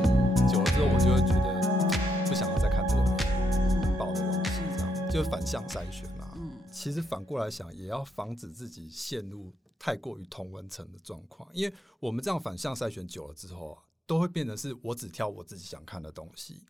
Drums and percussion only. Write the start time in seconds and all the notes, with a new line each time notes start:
0.04 kick, shaker
0.37 shaker
0.54 shaker
0.67 kick, clap, shaker
0.99 udu, shaker
1.17 shaker
1.30 kick, shaker
1.63 shaker
1.80 shaker
1.93 kick, clap, shaker
2.26 shaker
2.43 shaker
2.57 kick, shaker
2.89 shaker
3.06 shaker
3.20 kick, clap, shaker
3.52 shaker
3.69 shaker
3.83 kick, shaker
4.16 shaker
4.33 shaker
4.46 kick, clap, shaker
4.78 udu, shaker
4.95 shaker
5.09 kick, shaker
5.41 shaker
5.58 shaker
5.72 kick, clap, shaker
6.04 udu, shaker
6.21 shaker
6.36 kick, shaker
6.68 shaker
6.85 shaker
6.99 kick, clap, shaker
7.31 shaker
7.48 shaker
7.62 kick, shaker
7.94 shaker
8.12 shaker
8.25 kick, clap, shaker
8.57 shaker
8.75 shaker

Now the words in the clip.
嗯，久了之后我就会觉得不想要再看这个媒体。嗯，报的东西这样、嗯、就是反向筛选啦。嗯，其实反过来想，也要防止自己陷入太过于同温层的状况，因为我们这样反向筛选久了之后啊，都会变成是我只挑我自己想看的东西。